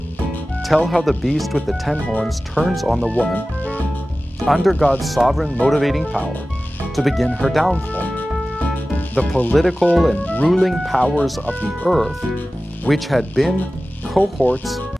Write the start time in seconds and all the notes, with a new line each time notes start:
Already playing: E2 A4
0.19 E2 C#4 E4 A4, bombo low, bombo rim, high conga, low conga, short guiro
0.34 short guiro
0.49 A1 F#5, bombo low, high conga, long guiro
0.79 C#4 E4 A4 B5, bombo rim, high conga, short guiro
0.94 A5, short guiro
1.08 A1, bombo low, high conga, long guiro
1.39 C#2 C#4 E4 A4, bombo rim, high conga, short guiro
1.55 short guiro
1.68 E1 F#5, bombo low, high conga, long guiro
1.99 B3 E4 G#4 B5, bombo rim, high conga, low conga, short guiro
2.14 G#4 E5, short guiro
2.29 E1, bombo low, high conga, long guiro
2.59 G#1 B3 E4 G#4 G5, bombo rim, high conga, low conga, short guiro
2.74 short guiro
2.89 A1, bombo low, high conga, long guiro
3.05 A5
3.18 C#4 E4 A4 E5, bombo rim, high conga, short guiro
3.34 short guiro
3.46 A1 B4, bombo low, bombo rim, long guiro
3.51 C5, high conga
3.64 C#4 A4
3.79 C#2 C#4 E4 A4, bombo low, bombo rim, high conga, short guiro
3.95 short guiro
4.09 E1, bombo low, high conga, long guiro
4.39 B3 E4 G#4, bombo rim, high conga, short guiro
4.50 high conga
4.55 short guiro
4.60 high conga
4.69 E1, bombo low, bombo rim, high conga, long guiro
4.80 low conga
4.99 F#1 B3 E4 G#4 G5, bombo rim, low conga, short guiro
5.15 G#1, short guiro
5.20 low conga
5.29 A1, bombo low, high conga, long guiro
5.44 A5
5.59 C#4 E4 A4 E5, bombo rim, high conga, short guiro
5.75 short guiro
5.83 B4
5.87 A1 C5, bombo low, bombo rim, high conga, long guiro
6.04 A4
6.19 C#2 C#4 E4 A4, bombo rim, high conga, short guiro
6.35 short guiro
6.50 E1 C#6, bombo low, high conga, long guiro
6.80 B3 E4 G#4 C#6, bombo rim, high conga, low conga, short guiro
6.96 F#5, short guiro
7.10 E1 E5, bombo low, high conga, long guiro
7.26 F#5
7.39 G#1 B3 E4 G#4 E5, bombo rim, high conga, low conga, short guiro
7.56 B4, short guiro
7.70 A1 A4, bombo low, high conga, long guiro
7.83 G#4
7.87 A4
8.01 C#4 E4 A4, bombo rim, high conga, short guiro
8.17 short guiro
8.30 A1, bombo low, bombo rim, high conga, long guiro
8.61 C#2 C#4 E4 A4, bombo low, bombo rim, high conga, short guiro
8.76 short guiro
8.90 E2 D4 E4 G#4, bombo low, high conga, long guiro
9.20 E2 D4 E4 G#4, bombo low, high conga, long guiro
9.50 E2 D4 E4 G#4, bombo low, high conga, long guiro
9.82 B4
9.95 E2 D4 E4 G#4 C#5, bombo low, high conga, long guiro
10.12 A1, high conga, long guiro
10.27 E5
10.41 C#4 E4 A4 E5, high conga, short guiro
10.56 F#5, short guiro
10.71 A1, high conga, low conga, long guiro
11.01 C#2 C#4 E4 A4, high conga, short guiro
11.17 E5, short guiro
11.32 E1 D5, high conga, low conga, long guiro
11.47 B4
11.62 B3 E4 G#4, high conga, short guiro
11.78 short guiro
11.92 E1, high conga, low conga, long guiro
12.22 G#1 B3 E4 F#4, high conga, low conga, short guiro
12.37 short guiro
12.53 A1, high conga, long guiro
12.83 C#4 E4 A4, high conga, short guiro
12.98 short guiro
13.13 A1, high conga, low conga, long guiro
13.43 C#2 C#4 E4 A4, high conga, short guiro
13.58 short guiro
13.73 E1, high conga, low conga, long guiro
14.03 B3 E4 G#4, high conga, short guiro
14.18 short guiro
14.33 E1, high conga, low conga, long guiro
14.62 G#1 B3 E4 G#4 B4, high conga, short guiro
14.78 C#5, short guiro
14.93 A1 C#5, bombo low, high conga, long guiro